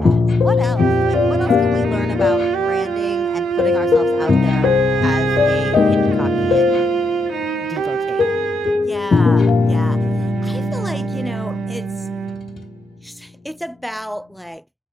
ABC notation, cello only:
X:1
M:3/4
L:1/8
Q:1/4=76
K:Bb
V:1 name="Cello"
z2 G F D E | F G F4 | E _A3 G F- | F2 E G _A z |
G,6- | G,6 |]